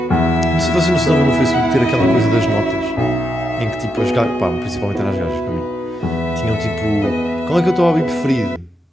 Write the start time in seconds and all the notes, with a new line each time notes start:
Already playing: B3 F#4 A4 B4
0.10 E2 E4 E5
1.06 B3 G#4 B4
1.53 F#5
1.77 D#5
1.99 A1 F#3 F#4 C#5 E5
2.97 B1 D#4 E5
3.96 B3 F#4 G#4 B4 D#5
4.45 F#4
4.94 B3 E4 F#4 B4
5.47 D#4
6.01 E2 B4 E5
6.54 A4
7.02 B3 G#4 B4 D#5
7.25 E5
7.51 F#5
7.97 B3 G#4 B4 E5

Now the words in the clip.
Não sei, não se lembram no Facebook ter aquela coisa das notas em que tipo as gajas, pá, principalmente eram as gajas para mim, tinham tipo, qual é que é o teu hobby preferido?